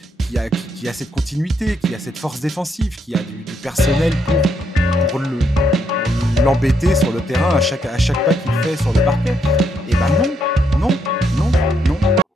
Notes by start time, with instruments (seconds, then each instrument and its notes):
0.03 closed hi-hat
0.20 kick, snare, closed hi-hat
0.36 kick, closed hi-hat
0.52 snare
0.69 closed hi-hat
0.85 snare, closed hi-hat
1.01 closed hi-hat
1.18 kick, closed hi-hat
1.35 closed hi-hat
1.50 kick, closed hi-hat
1.67 kick, snare, closed hi-hat
1.84 snare
2.16 closed hi-hat
2.33 closed hi-hat
2.49 closed hi-hat
2.65 closed hi-hat
2.81 kick, closed hi-hat
2.98 closed hi-hat
3.15 snare
3.47 snare, open hi-hat
3.63 closed hi-hat
3.78 fingered electric bass A#1, clean electric guitar D4 G#4 C#5, kick, crash
3.95 muted clean electric guitar stroke, ride
4.11 muted clean electric guitar stroke, ride
4.28 fingered electric bass D2, clean electric guitar D4 G#4 C#5, snare, ride
4.43 muted clean electric guitar stroke, snare, ride
4.59 muted clean electric guitar stroke, muted fingered electric bass stroke, ride
4.75 fingered electric bass F2, clean electric guitar D4 G#4 C#5, kick, ride
4.91 clean electric guitar D4 G#4 C#5, ride
5.08 muted clean electric guitar stroke, ride
5.24 muted clean electric guitar stroke, ride
5.40 fingered electric bass C#2, kick, snare, ride
5.56 clean electric guitar D4 G#4 C#5, kick, ride
5.72 muted clean electric guitar stroke, snare, ride
5.89 clean electric guitar D4 G#4 C#5, ride
6.05 fingered electric bass A#1, muted clean electric guitar stroke, snare, open hi-hat, ride
6.21 fingered electric bass A1, muted clean electric guitar stroke, ride
6.37 fingered electric bass A#1, clean electric guitar D4 G#4 C#5, kick, hi-hat pedal, ride
6.53 muted clean electric guitar stroke, ride
6.69 muted clean electric guitar stroke, kick, ride
6.86 fingered electric bass D2, clean electric guitar D4 G#4 C#5, kick, snare, ride
7.01 snare, ride
7.18 muted clean electric guitar stroke, muted fingered electric bass stroke, ride
7.34 fingered electric bass F2, clean electric guitar D4 G#4 C#5, ride
7.50 clean electric guitar D4 G#4 C#5, ride
7.66 muted clean electric guitar stroke, ride
7.82 muted clean electric guitar stroke, muted fingered electric bass stroke, ride
7.99 fingered electric bass A#1, kick, ride
8.14 clean electric guitar D4 G#4 C#5, ride
8.30 muted clean electric guitar stroke, snare, ride
8.46 fingered electric bass A#2, clean electric guitar D4 G#4 C#5, ride
8.63 muted clean electric guitar stroke, snare, open hi-hat, ride
8.79 fingered electric bass A1, muted clean electric guitar stroke, ride
8.95 fingered electric bass A#1, clean electric guitar D4 G#4 C#5, kick, hi-hat pedal, ride
9.12 muted clean electric guitar stroke, ride
9.27 muted clean electric guitar stroke, ride
9.43 fingered electric bass D2, clean electric guitar D4 G#4 C#5, snare, ride
9.59 muted clean electric guitar stroke, snare, ride
9.75 muted fingered electric bass stroke, muted clean electric guitar stroke, ride
9.92 fingered electric bass F2, clean electric guitar D4 G#4 C#5, kick, open hi-hat, ride
10.08 clean electric guitar D4 G#4 C#5, ride
10.24 muted clean electric guitar stroke, hi-hat pedal, ride
10.41 clean electric guitar D4 G#4 C#5
10.56 fingered electric bass C#2, muted clean electric guitar stroke, kick, ride
10.72 muted clean electric guitar stroke, kick, ride
10.89 muted clean electric guitar stroke, snare, ride
11.05 clean electric guitar D4 G#4 C#5, ride
11.21 fingered electric bass A#1, muted clean electric guitar stroke, snare, open hi-hat, ride
11.37 fingered electric bass D2, muted clean electric guitar stroke, ride
11.53 fingered electric bass D#2, clean electric guitar F4 G4 C#5, kick, hi-hat pedal, ride
11.70 muted clean electric guitar stroke, ride
11.86 muted clean electric guitar stroke, kick, ride
12.02 fingered electric bass G2, clean electric guitar F4 G4 C#5, kick, snare, ride
12.17 horn section A#3 G4 C#5, snare, ride